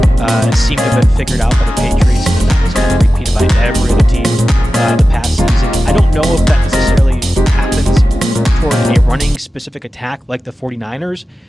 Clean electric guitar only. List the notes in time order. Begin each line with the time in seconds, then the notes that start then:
0.02 muted clean electric guitar stroke
0.17 muted clean electric guitar stroke
0.52 A#3 C#4 F4 A#4
0.77 A#3 C#4 F4 G#4
1.16 muted clean electric guitar stroke
1.26 muted clean electric guitar stroke
1.51 C#4 D#4 F4 G#4
2.00 muted clean electric guitar stroke
2.15 muted clean electric guitar stroke
2.50 C4 D#4 F4 A#4
2.75 C4 D#4 F4 G#4
3.14 muted clean electric guitar stroke
3.24 muted clean electric guitar stroke
3.49 C4 D#4 F4 A#4
3.98 muted clean electric guitar stroke
4.13 muted clean electric guitar stroke
4.48 A#3 C#4 F4 G#4
4.73 A#3 C#4 F4 G#4
5.12 muted clean electric guitar stroke
5.23 muted clean electric guitar stroke
5.48 C#4 D#4 F4 G4
5.98 muted clean electric guitar stroke
6.12 muted clean electric guitar stroke
6.47 C4 D#4 F4 G#4
6.72 C4 D#4 F4 A#4
7.11 muted clean electric guitar stroke
7.22 muted clean electric guitar stroke
7.47 C4 D#4 F4 G#4
7.96 muted clean electric guitar stroke
8.10 muted clean electric guitar stroke
8.46 A#3 C#4 F4 G#4
8.70 A#3 C#4 F4 G4
9.09 muted clean electric guitar stroke
9.20 muted clean electric guitar stroke